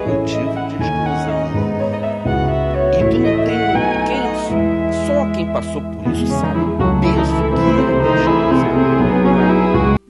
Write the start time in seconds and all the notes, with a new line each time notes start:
Already playing: B1 B3
0.05 A1 C#4 E4 A4 C#5
0.32 D#5
0.47 E5
0.56 F#5
0.79 D#2 C#4 D#4 A4 G#5
1.06 F#5
1.31 D#5
1.53 G#2 B3 D#4 G#4 B4
1.80 C#5
1.93 D#5
2.03 E5
2.25 C#2 B3 E4 F#4 G#4 F#5
2.51 E5
2.75 C#5
2.99 A1 A3 E4 F#4 C#5
3.24 D#5
3.38 E5
3.50 F#5
3.73 B1 A3 B3 D#4 F#4 G#5
4.14 F#5
4.25 D#5
4.50 E2 G#3 B3 E4 E5
6.05 E2 B2 B3 G#4
6.18 G#3
6.29 C#3 C#4 E4
6.42 D#3 G#3 D#4
6.54 E3 E4
6.67 G#4
6.79 C#2 F#3 F#4 A4
6.92 A3
7.04 E3 E4
7.16 D#3 A3 D#4
7.28 E3 E4
7.41 A4
7.53 C2 E3 E4 C5
7.66 A3
7.77 C3 C4 A4
7.90 A3
8.02 D#3 D#4 A4
8.14 E4
8.27 E3 E4 G#4 A4
8.39 E4
8.51 C3 C4 A4
8.63 B2 B3 E4
8.75 C3 C4 A4
8.88 E4
9.00 B1 F#3 B3
9.13 B3
9.24 C#4 F#4
9.37 B3 D#4
9.49 E4 F#4
9.62 B4
9.74 C#2 G#3 F#4
9.86 G#3